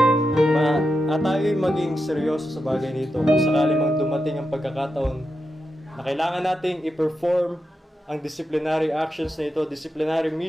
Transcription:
0, 0, Header, 1, 3, 480
1, 0, Start_track
1, 0, Key_signature, -3, "major"
1, 0, Tempo, 852273
1, 193, Time_signature, 3, 2, 24, 8
1, 682, Tempo, 970874
1, 1162, Tempo, 1083032
1, 1642, Tempo, 1121495
1, 4450, End_track
2, 0, Start_track
2, 0, Title_t, "Harp"
2, 0, Program_c, 0, 46
2, 0, Note_on_c, 0, 70, 68
2, 204, Note_off_c, 0, 70, 0
2, 207, Note_on_c, 0, 70, 72
2, 1298, Note_off_c, 0, 70, 0
2, 1645, Note_on_c, 0, 75, 66
2, 3470, Note_off_c, 0, 75, 0
2, 4450, End_track
3, 0, Start_track
3, 0, Title_t, "Nylon-string guitar"
3, 0, Program_c, 1, 24
3, 0, Note_on_c, 1, 46, 53
3, 0, Note_on_c, 1, 62, 44
3, 173, Note_off_c, 1, 46, 0
3, 183, Note_off_c, 1, 62, 0
3, 186, Note_on_c, 1, 51, 55
3, 430, Note_on_c, 1, 67, 46
3, 679, Note_on_c, 1, 58, 47
3, 906, Note_off_c, 1, 67, 0
3, 912, Note_on_c, 1, 67, 42
3, 1153, Note_off_c, 1, 58, 0
3, 1159, Note_on_c, 1, 58, 42
3, 1393, Note_off_c, 1, 67, 0
3, 1399, Note_on_c, 1, 67, 41
3, 1589, Note_off_c, 1, 51, 0
3, 1594, Note_on_c, 1, 51, 39
3, 1613, Note_off_c, 1, 58, 0
3, 1618, Note_on_c, 1, 58, 35
3, 1636, Note_off_c, 1, 67, 0
3, 1641, Note_on_c, 1, 63, 37
3, 1663, Note_on_c, 1, 67, 40
3, 1686, Note_off_c, 1, 67, 0
3, 1688, Note_on_c, 1, 70, 43
3, 3420, Note_off_c, 1, 51, 0
3, 3444, Note_off_c, 1, 58, 0
3, 3466, Note_off_c, 1, 63, 0
3, 3512, Note_off_c, 1, 70, 0
3, 4450, End_track
0, 0, End_of_file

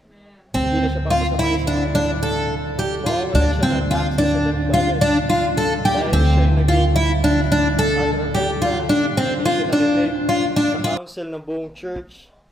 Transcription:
0, 0, Header, 1, 3, 480
1, 0, Start_track
1, 0, Tempo, 556586
1, 467, Time_signature, 5, 2, 24, 8
1, 9463, End_track
2, 0, Start_track
2, 0, Title_t, "Twelve-string acoustic guitar"
2, 0, Program_c, 0, 25
2, 468, Note_on_c, 0, 60, 58
2, 737, Note_off_c, 0, 60, 0
2, 953, Note_on_c, 0, 65, 55
2, 1086, Note_off_c, 0, 65, 0
2, 1199, Note_on_c, 0, 64, 57
2, 1331, Note_off_c, 0, 64, 0
2, 1443, Note_on_c, 0, 62, 55
2, 1574, Note_off_c, 0, 62, 0
2, 1680, Note_on_c, 0, 62, 59
2, 1813, Note_off_c, 0, 62, 0
2, 1920, Note_on_c, 0, 69, 61
2, 2187, Note_off_c, 0, 69, 0
2, 2404, Note_on_c, 0, 67, 54
2, 2536, Note_off_c, 0, 67, 0
2, 2641, Note_on_c, 0, 65, 56
2, 2774, Note_off_c, 0, 65, 0
2, 2888, Note_on_c, 0, 62, 65
2, 3019, Note_off_c, 0, 62, 0
2, 3127, Note_on_c, 0, 60, 55
2, 3259, Note_off_c, 0, 60, 0
2, 3370, Note_on_c, 0, 65, 58
2, 3501, Note_off_c, 0, 65, 0
2, 3607, Note_on_c, 0, 62, 56
2, 3873, Note_off_c, 0, 62, 0
2, 4084, Note_on_c, 0, 65, 60
2, 4217, Note_off_c, 0, 65, 0
2, 4324, Note_on_c, 0, 62, 66
2, 4456, Note_off_c, 0, 62, 0
2, 4566, Note_on_c, 0, 65, 55
2, 4698, Note_off_c, 0, 65, 0
2, 4807, Note_on_c, 0, 69, 56
2, 4939, Note_off_c, 0, 69, 0
2, 5045, Note_on_c, 0, 67, 56
2, 5178, Note_off_c, 0, 67, 0
2, 5286, Note_on_c, 0, 60, 65
2, 5552, Note_off_c, 0, 60, 0
2, 5764, Note_on_c, 0, 65, 57
2, 5896, Note_off_c, 0, 65, 0
2, 5999, Note_on_c, 0, 64, 57
2, 6133, Note_off_c, 0, 64, 0
2, 6243, Note_on_c, 0, 62, 62
2, 6375, Note_off_c, 0, 62, 0
2, 6483, Note_on_c, 0, 62, 61
2, 6615, Note_off_c, 0, 62, 0
2, 6715, Note_on_c, 0, 69, 68
2, 6983, Note_off_c, 0, 69, 0
2, 7197, Note_on_c, 0, 67, 61
2, 7330, Note_off_c, 0, 67, 0
2, 7431, Note_on_c, 0, 65, 54
2, 7566, Note_off_c, 0, 65, 0
2, 7670, Note_on_c, 0, 62, 67
2, 7805, Note_off_c, 0, 62, 0
2, 7912, Note_on_c, 0, 60, 57
2, 8046, Note_off_c, 0, 60, 0
2, 8154, Note_on_c, 0, 65, 62
2, 8287, Note_off_c, 0, 65, 0
2, 8387, Note_on_c, 0, 62, 58
2, 8655, Note_off_c, 0, 62, 0
2, 8872, Note_on_c, 0, 65, 60
2, 9005, Note_off_c, 0, 65, 0
2, 9110, Note_on_c, 0, 62, 68
2, 9243, Note_off_c, 0, 62, 0
2, 9350, Note_on_c, 0, 65, 58
2, 9463, Note_off_c, 0, 65, 0
2, 9463, End_track
3, 0, Start_track
3, 0, Title_t, "Upright bass"
3, 0, Program_c, 1, 32
3, 467, Note_on_c, 1, 38, 59
3, 2842, Note_off_c, 1, 38, 0
3, 2875, Note_on_c, 1, 38, 60
3, 5244, Note_off_c, 1, 38, 0
3, 5280, Note_on_c, 1, 38, 61
3, 7641, Note_off_c, 1, 38, 0
3, 9463, End_track
0, 0, End_of_file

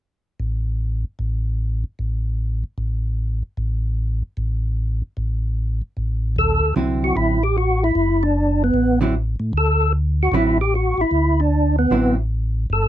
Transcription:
0, 0, Header, 1, 4, 480
1, 0, Start_track
1, 0, Tempo, 397088
1, 4, Time_signature, 4, 2, 24, 8
1, 15572, End_track
2, 0, Start_track
2, 0, Title_t, "Tonewheel organ"
2, 0, Program_c, 0, 16
2, 7718, Note_on_c, 0, 69, 88
2, 8153, Note_off_c, 0, 69, 0
2, 8511, Note_on_c, 0, 66, 85
2, 8653, Note_off_c, 0, 66, 0
2, 8663, Note_on_c, 0, 64, 92
2, 8983, Note_off_c, 0, 64, 0
2, 8987, Note_on_c, 0, 67, 78
2, 9146, Note_off_c, 0, 67, 0
2, 9159, Note_on_c, 0, 66, 78
2, 9470, Note_off_c, 0, 66, 0
2, 9477, Note_on_c, 0, 64, 91
2, 9947, Note_on_c, 0, 62, 91
2, 9956, Note_off_c, 0, 64, 0
2, 10431, Note_off_c, 0, 62, 0
2, 10442, Note_on_c, 0, 59, 82
2, 10872, Note_off_c, 0, 59, 0
2, 11574, Note_on_c, 0, 69, 100
2, 11999, Note_off_c, 0, 69, 0
2, 12362, Note_on_c, 0, 66, 85
2, 12505, Note_on_c, 0, 64, 88
2, 12512, Note_off_c, 0, 66, 0
2, 12791, Note_off_c, 0, 64, 0
2, 12828, Note_on_c, 0, 67, 97
2, 12984, Note_off_c, 0, 67, 0
2, 12998, Note_on_c, 0, 66, 73
2, 13308, Note_off_c, 0, 66, 0
2, 13311, Note_on_c, 0, 64, 106
2, 13779, Note_on_c, 0, 62, 80
2, 13790, Note_off_c, 0, 64, 0
2, 14217, Note_off_c, 0, 62, 0
2, 14248, Note_on_c, 0, 59, 73
2, 14691, Note_off_c, 0, 59, 0
2, 15385, Note_on_c, 0, 69, 83
2, 15572, Note_off_c, 0, 69, 0
2, 15572, End_track
3, 0, Start_track
3, 0, Title_t, "Hollow-body jazz guitar"
3, 0, Program_c, 1, 26
3, 8171, Note_on_c, 1, 50, 48
3, 8172, Note_on_c, 1, 54, 51
3, 8179, Note_on_c, 1, 60, 54
3, 8180, Note_on_c, 1, 64, 52
3, 8904, Note_off_c, 1, 50, 0
3, 8905, Note_off_c, 1, 54, 0
3, 8908, Note_off_c, 1, 60, 0
3, 8909, Note_off_c, 1, 64, 0
3, 10888, Note_on_c, 1, 50, 64
3, 10898, Note_on_c, 1, 54, 71
3, 10901, Note_on_c, 1, 60, 59
3, 10905, Note_on_c, 1, 64, 75
3, 11035, Note_off_c, 1, 50, 0
3, 11039, Note_off_c, 1, 54, 0
3, 11041, Note_off_c, 1, 60, 0
3, 11043, Note_off_c, 1, 64, 0
3, 12491, Note_on_c, 1, 50, 58
3, 12500, Note_on_c, 1, 54, 66
3, 12503, Note_on_c, 1, 60, 62
3, 12505, Note_on_c, 1, 64, 70
3, 12774, Note_off_c, 1, 50, 0
3, 12778, Note_off_c, 1, 54, 0
3, 12780, Note_off_c, 1, 60, 0
3, 12781, Note_off_c, 1, 64, 0
3, 14397, Note_on_c, 1, 50, 54
3, 14404, Note_on_c, 1, 54, 52
3, 14408, Note_on_c, 1, 60, 61
3, 14411, Note_on_c, 1, 64, 65
3, 14685, Note_off_c, 1, 50, 0
3, 14689, Note_off_c, 1, 54, 0
3, 14691, Note_off_c, 1, 60, 0
3, 14692, Note_off_c, 1, 64, 0
3, 15572, End_track
4, 0, Start_track
4, 0, Title_t, "Tonewheel organ"
4, 0, Program_c, 2, 16
4, 478, Note_on_c, 2, 33, 66
4, 1263, Note_off_c, 2, 33, 0
4, 1437, Note_on_c, 2, 33, 72
4, 2224, Note_off_c, 2, 33, 0
4, 2404, Note_on_c, 2, 33, 65
4, 3188, Note_off_c, 2, 33, 0
4, 3358, Note_on_c, 2, 33, 63
4, 4145, Note_off_c, 2, 33, 0
4, 4319, Note_on_c, 2, 33, 77
4, 5106, Note_off_c, 2, 33, 0
4, 5283, Note_on_c, 2, 33, 74
4, 6068, Note_off_c, 2, 33, 0
4, 6248, Note_on_c, 2, 33, 70
4, 7031, Note_off_c, 2, 33, 0
4, 7214, Note_on_c, 2, 33, 68
4, 7690, Note_on_c, 2, 38, 82
4, 7993, Note_off_c, 2, 33, 0
4, 8137, Note_off_c, 2, 38, 0
4, 8170, Note_on_c, 2, 36, 73
4, 8617, Note_off_c, 2, 36, 0
4, 8654, Note_on_c, 2, 33, 87
4, 9565, Note_off_c, 2, 33, 0
4, 9613, Note_on_c, 2, 30, 84
4, 10524, Note_off_c, 2, 30, 0
4, 10562, Note_on_c, 2, 33, 82
4, 11313, Note_off_c, 2, 33, 0
4, 11358, Note_on_c, 2, 45, 64
4, 11514, Note_off_c, 2, 45, 0
4, 11521, Note_on_c, 2, 38, 85
4, 12436, Note_off_c, 2, 38, 0
4, 12471, Note_on_c, 2, 33, 85
4, 13226, Note_off_c, 2, 33, 0
4, 13269, Note_on_c, 2, 33, 39
4, 13354, Note_off_c, 2, 33, 0
4, 13432, Note_on_c, 2, 38, 85
4, 14350, Note_off_c, 2, 38, 0
4, 14390, Note_on_c, 2, 33, 81
4, 15308, Note_off_c, 2, 33, 0
4, 15350, Note_on_c, 2, 31, 86
4, 15572, Note_off_c, 2, 31, 0
4, 15572, End_track
0, 0, End_of_file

